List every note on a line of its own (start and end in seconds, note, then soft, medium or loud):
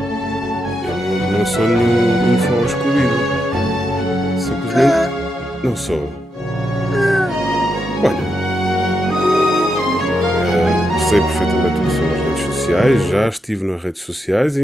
0.00 0.83 C#3 medium
0.00 2.60 F#3 medium
0.00 0.64 A3 medium
0.00 0.84 C#4 medium
0.00 0.40 A4 medium
0.00 0.83 A4 medium
0.00 0.84 A4 medium
0.00 0.64 A5 loud
0.00 0.67 A5 medium
0.09 0.14 F#1 medium
0.09 0.14 A3 medium
0.21 0.25 F#1 medium
0.21 0.26 F#1 medium
0.21 0.26 F#3 medium
0.31 0.36 F#1 medium
0.31 0.36 C#4 medium
0.42 0.47 F#1 medium
0.42 0.48 F#1 medium
0.42 0.47 A3 medium
0.42 1.30 F#4 medium
0.54 0.58 F#1 medium
0.54 0.58 F#3 medium
0.65 0.69 F#1 medium
0.65 0.70 F#1 loud
0.65 0.74 G#3 medium
0.65 0.69 C#4 medium
0.65 0.87 G#5 loud
0.65 0.75 G#5 medium
0.65 0.86 G#5 medium
0.86 0.92 F#1 medium
0.86 0.92 F#1 loud
0.86 2.61 D3 medium
0.86 1.53 F#3 loud
0.86 2.60 B3 medium
0.86 0.91 D4 loud
0.86 3.49 B4 medium
0.86 1.56 F#5 loud
0.86 1.54 F#5 loud
0.86 1.56 F#5 loud
1.20 1.25 F#1 medium
1.20 1.25 D4 loud
1.31 1.36 F#1 medium
1.31 1.37 F#1 medium
1.31 1.36 B3 medium
1.31 2.18 B4 medium
1.43 1.47 F#1 medium
1.43 1.47 F#3 medium
1.53 1.58 F#1 loud
1.53 1.59 F#1 loud
1.53 1.76 E3 loud
1.53 1.59 D4 loud
1.53 1.76 E5 loud
1.53 1.77 E5 loud
1.75 1.80 F#1 loud
1.75 1.81 F#1 loud
1.75 2.41 F#3 loud
1.75 1.80 D4 loud
1.75 2.41 F#5 loud
1.86 1.92 F#1 medium
1.86 1.91 B3 medium
1.97 2.03 F#1 medium
1.97 2.02 F#3 medium
2.08 2.14 F#1 loud
2.08 2.13 D4 loud
2.20 2.25 F#1 medium
2.20 2.24 B3 medium
2.20 2.64 A4 medium
2.31 2.36 F#1 medium
2.31 2.35 F#3 medium
2.41 2.47 F#1 loud
2.41 2.64 D3 loud
2.41 2.46 D4 loud
2.41 2.64 D5 loud
2.41 2.48 D5 medium
2.41 2.65 D5 loud
2.63 2.69 F1 loud
2.63 3.51 C#3 loud
2.63 6.11 C#3 medium
2.63 3.54 G#3 medium
2.63 6.07 C#4 loud
2.63 2.69 C#4 loud
2.63 3.52 G#4 loud
2.63 3.54 C#5 loud
2.63 3.53 C#5 loud
2.63 3.55 C#5 loud
2.98 3.02 F1 loud
2.98 3.02 C#4 loud
3.09 3.13 F1 medium
3.09 3.13 B3 medium
3.20 3.25 F1 medium
3.20 3.24 G#3 medium
3.31 3.36 F1 loud
3.31 3.36 C#4 medium
3.53 3.58 F#1 loud
3.53 3.58 F#1 medium
3.53 4.18 F#2 loud
3.53 4.44 F#3 medium
3.53 3.98 A3 loud
3.53 3.59 C#4 medium
3.53 3.98 F#4 medium
3.53 4.46 A4 medium
3.53 3.98 A5 loud
3.53 4.01 A5 loud
3.64 3.69 F#1 medium
3.64 3.69 A3 medium
3.76 3.80 F#1 medium
3.76 3.81 F#1 medium
3.76 3.80 F#3 medium
3.87 3.92 F#1 loud
3.87 3.92 C#4 medium
3.98 4.04 F#1 medium
3.98 4.45 F#3 medium
3.98 4.04 A3 medium
3.98 4.45 A4 medium
3.98 4.46 F#5 medium
3.98 4.45 F#5 loud
3.98 4.46 F#5 medium
4.10 4.15 F#1 medium
4.10 4.15 F#3 medium
4.22 4.27 F#1 medium
4.22 4.27 C#4 medium
4.44 4.50 C#2 medium
4.44 6.08 F3 medium
4.44 6.07 G#3 medium
4.44 4.50 C#4 medium
4.44 6.11 G#4 medium
4.44 6.08 G#4 medium
4.44 6.08 C#5 medium
4.44 6.10 F5 medium
4.44 6.07 F5 medium
4.44 6.08 F5 medium
4.80 4.85 C#2 medium
4.80 4.86 C#4 medium
4.93 4.97 C#2 medium
4.93 4.98 G#3 medium
5.04 5.09 C#2 medium
5.04 5.09 F3 medium
5.16 5.21 C#2 medium
5.16 5.22 C#4 medium
5.40 5.45 C#2 medium
5.40 5.45 C#4 medium
5.52 5.57 C#2 medium
5.52 5.57 G#3 medium
5.64 5.69 C#2 medium
5.64 5.69 F3 medium
5.76 5.81 C#2 medium
5.76 5.80 C#4 medium
5.87 5.92 C#2 medium
5.87 5.93 C#2 medium
5.87 5.92 G#3 medium
5.99 6.05 C#2 medium
5.99 6.04 F3 medium
6.11 6.16 C#2 medium
6.11 6.16 C#4 medium
6.34 7.25 A#1 medium
6.34 7.30 A#1 medium
6.34 9.08 C#3 medium
6.34 7.25 C#3 medium
6.34 7.25 A#3 medium
6.34 9.07 C#4 medium
6.34 8.16 C#4 medium
6.34 7.24 F#4 medium
6.34 7.25 F#4 medium
6.34 7.25 C#5 medium
6.34 7.25 C#5 loud
6.34 7.25 C#5 medium
7.28 8.19 G#1 medium
7.28 8.20 G#1 medium
7.28 7.96 A#3 loud
7.28 8.20 B3 medium
7.28 8.15 F4 medium
7.28 8.20 F4 medium
7.28 7.71 D#5 loud
7.28 7.95 A#5 loud
7.28 7.96 A#5 loud
7.75 8.20 C#5 medium
7.96 8.06 G#3 medium
7.96 8.19 G#5 loud
7.96 8.21 G#5 medium
8.19 9.98 F#1 loud
8.19 9.98 F#2 medium
8.19 8.84 F#2 loud
8.19 9.10 F#3 loud
8.19 9.07 A#3 medium
8.19 9.98 A#3 medium
8.19 9.09 F#4 medium
8.19 9.07 F#4 medium
8.19 8.64 A#4 loud
8.19 9.11 F#5 loud
8.19 9.10 F#5 loud
8.19 9.13 F#5 loud
8.65 9.11 A#4 loud
9.10 9.99 D#3 medium
9.10 9.97 C4 medium
9.10 10.02 C4 medium
9.10 9.79 D#4 loud
9.10 9.56 F#4 loud
9.10 10.86 G#4 medium
9.10 10.01 G#4 loud
9.10 9.79 D#6 loud
9.10 9.81 D#6 loud
9.10 9.80 D#6 loud
9.57 10.02 G#4 medium
9.78 10.01 C4 loud
9.78 10.01 C6 loud
10.00 10.91 F1 loud
10.00 10.88 F2 loud
10.00 10.09 C#3 loud
10.00 10.90 F3 loud
10.00 10.86 G#3 medium
10.00 10.88 G#3 loud
10.00 10.90 G#3 medium
10.00 10.88 F4 loud
10.00 10.45 A#4 loud
10.00 10.08 C#5 loud
10.00 10.23 C#5 loud
10.21 10.45 F3 loud
10.21 10.45 F5 loud
10.21 10.44 F5 loud
10.21 10.46 F5 loud
10.44 10.53 F#3 loud
10.44 10.89 G#4 loud
10.44 10.68 F#5 loud
10.44 10.53 F#5 loud
10.44 10.69 F#5 loud
10.66 10.76 G#3 loud
10.66 10.91 G#5 loud
10.66 10.89 G#5 loud
10.66 10.90 G#5 loud
10.89 11.83 D#2 medium
10.89 11.83 D#2 loud
10.89 11.83 D#3 medium
10.89 12.63 F#3 loud
10.89 12.75 A#3 loud
10.89 11.35 A#3 loud
10.89 12.80 A#3 loud
10.89 12.76 F#4 loud
10.89 12.80 F#4 medium
10.89 11.35 F#4 loud
10.89 11.37 A#5 loud
10.89 11.35 A#5 loud
11.35 11.83 F#3 loud
11.35 11.83 A#4 medium
11.35 11.83 F#5 loud
11.35 11.85 F#5 loud
11.35 11.83 F#5 loud
11.83 13.28 C#2 medium
11.83 13.28 C#3 medium
11.83 12.52 C#3 loud
11.83 12.32 D#3 loud
11.83 13.28 C#5 medium
11.83 12.31 D#5 medium
11.83 12.34 D#5 loud
12.31 13.28 C#3 medium
12.31 12.57 F#4 medium
12.31 13.28 C#5 medium
12.55 12.81 G#4 medium
12.79 13.28 C#3 loud
12.79 13.28 F3 medium
12.79 13.28 G#3 medium
12.79 13.28 F4 medium
12.79 13.28 G#4 medium
12.79 13.06 A#4 loud
13.04 13.27 G#4 medium